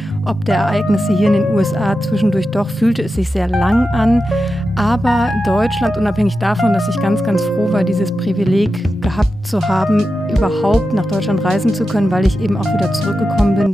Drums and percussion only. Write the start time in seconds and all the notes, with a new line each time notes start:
8.47 high tom
8.66 mid tom
8.85 mid tom
9.04 floor tom
9.22 kick, closed hi-hat
9.61 closed hi-hat
9.99 closed hi-hat
10.36 kick, closed hi-hat
10.74 kick, closed hi-hat
11.13 closed hi-hat
11.50 closed hi-hat
11.68 closed hi-hat
11.88 closed hi-hat
12.25 kick, closed hi-hat
12.63 closed hi-hat
12.82 closed hi-hat
13.01 closed hi-hat
13.38 kick, closed hi-hat